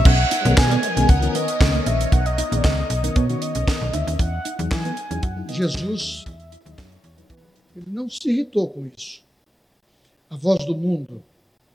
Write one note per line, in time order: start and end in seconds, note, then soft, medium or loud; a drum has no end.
0.05 0.25 B1 loud
0.05 4.15 B3 medium
0.05 0.15 C#4 medium
0.05 4.15 A#4 medium
0.05 4.15 C#5 medium
0.05 4.15 D#5 medium
0.05 0.57 F#5 loud
0.05 kick loud
0.05 crash medium
0.31 0.40 D#4 medium
0.31 closed hi-hat medium
0.45 0.54 B1 loud
0.45 0.77 D#3 medium
0.45 0.77 B3 medium
0.45 0.77 C#4 medium
0.45 0.77 A#4 medium
0.45 muted clean electric guitar stroke soft
0.45 closed hi-hat soft
0.57 0.77 B2 medium
0.57 1.11 G#5 loud
0.57 kick loud
0.57 snare loud
0.57 clap medium
0.71 0.79 B3 medium
0.71 closed hi-hat soft
0.83 muted clean electric guitar stroke soft
0.83 closed hi-hat medium
0.96 1.06 B1 medium
0.96 1.12 D#3 medium
0.96 1.12 B3 medium
0.96 1.05 C#4 medium
0.96 1.12 C#4 medium
0.96 1.12 A#4 medium
0.96 closed hi-hat medium
1.09 1.29 C#2 medium
1.09 1.36 F#5 loud
1.09 kick loud
1.09 closed hi-hat medium
1.22 1.46 D#3 medium
1.22 1.46 B3 medium
1.22 1.46 C#4 medium
1.22 1.47 A#4 medium
1.22 closed hi-hat soft
1.35 1.44 B3 medium
1.35 1.88 D#5 loud
1.35 closed hi-hat medium
1.48 closed hi-hat medium
1.60 1.80 C#2 loud
1.60 2.17 D#3 medium
1.60 2.17 B3 medium
1.60 2.17 C#4 medium
1.60 2.17 A#4 medium
1.60 muted clean electric guitar stroke soft
1.60 kick loud
1.60 snare loud
1.60 clap medium
1.74 1.82 A#3 medium
1.86 2.06 A#1 medium
1.86 1.96 C#4 medium
1.86 2.12 E5 loud
1.86 closed hi-hat medium
2.01 closed hi-hat medium
2.12 2.43 B1 loud
2.12 2.21 D#4 medium
2.12 2.28 F#5 loud
2.12 kick medium
2.12 closed hi-hat medium
2.26 2.57 D#5 loud
2.26 closed hi-hat soft
2.38 2.47 D#4 medium
2.38 closed hi-hat medium
2.52 2.61 A#1 medium
2.52 2.83 D#3 medium
2.52 2.83 B3 medium
2.52 2.84 C#4 medium
2.52 2.84 G#4 medium
2.52 muted clean electric guitar stroke soft
2.52 closed hi-hat medium
2.57 2.66 D5 medium
2.64 2.84 C#2 loud
2.64 2.73 C#4 medium
2.64 3.17 D#5 loud
2.64 kick loud
2.64 snare loud
2.64 clap medium
2.90 3.10 B1 loud
2.90 muted clean electric guitar stroke soft
2.90 closed hi-hat medium
3.03 3.19 D#3 medium
3.03 3.19 B3 medium
3.03 3.19 C#4 medium
3.03 3.12 D#4 medium
3.03 3.19 A#4 medium
3.03 closed hi-hat medium
3.16 3.36 B2 medium
3.16 3.25 B3 medium
3.16 3.43 C#5 loud
3.16 kick loud
3.16 closed hi-hat medium
3.29 3.53 D#3 medium
3.29 3.53 B3 medium
3.29 3.53 C#4 medium
3.29 3.54 F#4 loud
3.29 muted clean electric guitar stroke soft
3.29 closed hi-hat soft
3.42 3.95 D#5 loud
3.42 closed hi-hat medium
3.55 3.65 B1 medium
3.55 3.64 C#4 medium
3.55 closed hi-hat medium
3.67 4.19 D#3 medium
3.67 4.19 B3 medium
3.67 4.19 C#4 medium
3.67 4.19 A#4 medium
3.67 muted clean electric guitar stroke soft
3.67 kick loud
3.67 snare loud
3.67 clap medium
3.81 3.91 B1 loud
3.93 4.04 D2 medium
3.93 4.03 D#4 medium
3.93 4.19 E5 loud
3.93 closed hi-hat medium
4.07 4.16 D#2 medium
4.07 4.15 C#4 medium
4.07 closed hi-hat soft
4.19 4.39 E2 medium
4.19 4.28 C#4 medium
4.19 4.67 F#5 loud
4.19 kick loud
4.19 closed hi-hat medium
4.45 4.54 D#4 medium
4.45 closed hi-hat medium
4.59 4.68 E2 loud
4.59 4.90 F#3 medium
4.59 4.90 D#4 medium
4.59 4.91 E4 medium
4.59 4.91 G#4 medium
4.59 muted clean electric guitar stroke soft
4.59 closed hi-hat medium
4.71 4.91 E3 loud
4.71 5.25 G#5 loud
4.71 kick loud
4.71 snare loud
4.71 clap medium
4.85 4.93 B3 medium
4.85 closed hi-hat soft
4.97 muted clean electric guitar stroke soft
4.97 closed hi-hat medium
5.10 5.20 E2 medium
5.10 5.26 F#3 medium
5.10 5.19 C#4 medium
5.10 5.26 D#4 medium
5.10 5.26 E4 medium
5.10 5.26 G#4 medium
5.10 closed hi-hat medium
5.23 5.43 F#2 loud
5.23 5.48 F#5 loud
5.23 kick loud
5.23 closed hi-hat medium
5.36 5.60 F#3 medium
5.36 5.60 D#4 medium
5.36 5.60 E4 medium
5.36 5.61 G#4 medium
5.49 5.58 B3 medium
5.49 6.02 D#5 loud
5.49 closed hi-hat medium
5.62 closed hi-hat medium
5.74 5.94 F#2 loud
5.74 6.30 F#3 medium
5.74 6.31 E4 medium
5.74 6.31 F#4 medium
5.74 6.31 G#4 medium
5.74 kick loud
5.74 snare loud
5.74 clap medium
5.88 5.96 G#3 medium
6.00 6.20 D#2 loud
6.00 6.09 C#4 medium
6.00 6.73 E5 loud
6.00 closed hi-hat medium
6.14 closed hi-hat medium
6.26 6.56 E2 loud
6.26 6.35 D#4 medium
6.26 kick medium
6.26 closed hi-hat medium
6.40 closed hi-hat soft
6.52 6.61 E4 medium
6.52 closed hi-hat medium
6.65 6.75 D#2 loud
6.65 6.97 F#3 medium
6.65 6.97 D#4 medium
6.65 6.97 E4 medium
6.65 6.98 G#4 medium
6.65 muted clean electric guitar stroke soft
6.65 closed hi-hat soft
6.72 6.80 D#5 medium
6.78 6.98 F#2 loud
6.78 6.87 C#4 medium
6.78 7.30 C#5 loud
6.78 kick loud
6.78 snare loud
6.78 clap medium
6.92 closed hi-hat soft
7.04 7.24 E2 loud
7.04 muted clean electric guitar stroke soft
7.04 closed hi-hat medium
7.17 7.33 F#3 medium
7.17 7.33 D#4 medium
7.17 7.26 D#4 medium
7.17 7.33 E4 medium
7.17 7.33 B4 loud
7.17 closed hi-hat medium
7.30 7.50 E3 medium
7.30 7.39 B3 medium
7.30 8.03 B4 medium
7.30 kick medium
7.30 closed hi-hat medium
7.43 7.67 F#3 medium
7.43 7.67 D#4 medium
7.43 7.67 E4 medium
7.43 7.67 G#4 medium
7.43 muted clean electric guitar stroke soft
7.56 closed hi-hat medium
7.69 7.78 E2 medium
7.69 7.77 C#4 medium
7.69 closed hi-hat medium
7.81 8.33 F#3 medium
7.81 8.33 D#4 medium
7.81 8.33 E4 medium
7.81 8.33 F#4 medium
7.81 muted clean electric guitar stroke soft
7.81 kick loud
7.81 snare loud
7.81 clap medium
7.95 8.04 E2 medium
7.95 closed hi-hat soft
8.07 8.18 D2 medium
8.07 8.16 D#4 medium
8.07 open hi-hat medium
8.21 8.30 D#2 medium
8.21 8.29 C#4 medium
8.21 closed hi-hat medium